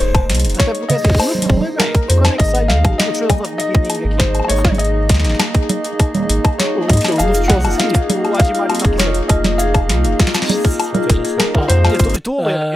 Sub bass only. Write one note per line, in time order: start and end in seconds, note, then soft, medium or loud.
0.00 0.31 F1 medium
0.30 0.46 C2 loud
0.45 0.54 F1 medium
1.50 1.59 F1 loud
2.10 2.29 F2 loud
2.40 2.71 G#1 loud
2.70 2.86 D#2 loud
2.85 2.94 G#1 medium
4.04 4.41 G#1 medium
4.50 5.11 G#1 medium
5.10 5.26 D#2 medium
5.25 5.34 G#1 medium
6.29 6.39 G#1 loud
6.90 6.99 G#2 loud
7.20 7.51 F1 medium
7.50 7.66 C2 loud
7.65 7.74 F1 medium
8.85 9.21 F1 medium
9.30 9.91 F1 medium
9.90 10.06 C2 loud
10.05 10.14 F1 medium
11.10 11.19 F1 loud
11.69 11.89 F2 loud
12.00 12.16 G#1 loud